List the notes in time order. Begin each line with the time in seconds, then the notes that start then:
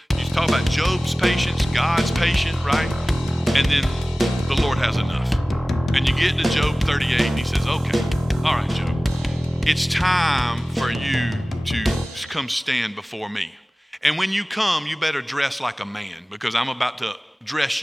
0.10 E1, kick, crash
0.29 E1, crash
0.48 E1, snare, crash
0.67 kick, crash
0.85 E1, kick, crash
1.04 crash
1.23 B1, snare, crash
1.41 E1, crash
1.59 E1, kick, crash
1.78 E1, crash
1.97 E1, snare, crash
2.16 B1, kick, crash
2.34 E1, kick, crash
2.52 E1, crash
2.71 E1, snare, crash
2.90 E1, crash
3.09 E1, kick, crash
3.27 E1, crash
3.45 E1, snare, crash
3.64 kick, crash
3.83 E1, kick, crash
4.01 crash
4.20 B1, snare, crash
4.38 E1, crash
4.57 E1, kick, snare
4.76 E1
4.94 E1, high tom
5.13 B1
5.32 E1, kick, mid tom
5.50 E1, mid tom
5.69 E1, floor tom
5.88 E1, floor tom
6.07 E1, kick, open hi-hat
6.26 open hi-hat
6.44 E1, snare, open hi-hat
6.62 E1, kick, open hi-hat
6.81 E1, kick, open hi-hat
7.00 E1, open hi-hat
7.19 D2, snare, open hi-hat
7.37 E1, open hi-hat
7.55 E1, kick, open hi-hat
7.74 E1, open hi-hat
7.93 E1, snare, open hi-hat
8.12 E1, kick, open hi-hat
8.30 E1, kick, open hi-hat
8.49 E1, open hi-hat
8.68 E1, snare
8.87 floor tom
9.05 E1, kick, crash
9.25 kick, crash
9.44 crash
9.63 kick, crash
9.82 crash
10.01 kick, crash
10.20 crash
10.38 kick, crash
10.58 crash
10.77 snare
10.95 high tom
11.14 high tom
11.32 mid tom
11.51 mid tom
11.70 floor tom
11.85 E1, kick, snare, crash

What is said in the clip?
You talk about Job's patience, God's patient, right? And then the Lord has enough. And you get to Job 38 and he says, okay, all right, Job, it's time for you to come stand before me. And when you come, you better dress like a man because I'm about to dress